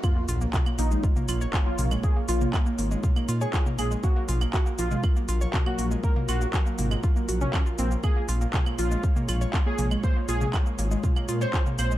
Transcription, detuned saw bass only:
X:1
M:4/4
L:1/8
Q:1/4=120
K:Bbm
V:1 name="Detuned saw bass" clef=bass
z B,,, z B,,, z B,,, z B,,, | z B,,, z A,,, z B,, z B,,, | z B,,, z B,,, z B,,, z B,,, | z B,,, z A,,, z B,,, z B,,, |
z B,,, z B,,, z B,,, z B,,, | z B,,, z A,,, z B,, z B,,, |]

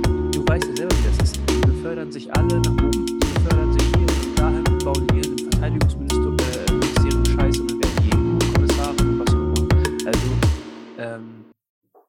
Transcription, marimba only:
X:1
M:4/4
L:1/16
Q:1/4=104
K:Ebdor
V:1 name="Marimba"
[B,EG]3 [B,EG] z6 [B,EG] z4 z | [B,DF]3 [B,DF] z4 [B,DF]3 [B,DF]3 [B,DF]2 | [B,EG]3 [B,EG] z6 [B,EG] z3 [B,EG] z | [B,DF]3 [B,DF] z4 [B,DF]3 [B,DF]3 [B,DF]2 |
[B,EG]3 [B,EG] z12 |]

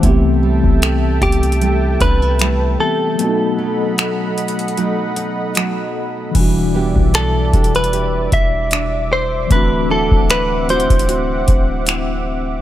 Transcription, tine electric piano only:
X:1
M:4/4
L:1/8
Q:"Swing 16ths" 1/4=76
K:Em
V:1 name="Tine electric piano"
[E,A,B,CG]6- [E,A,B,CG] [E,A,B,CG] | [F,A,B,C^DF]8 | [B,,E,G,DF]8 | [E,A,CDF]8 |]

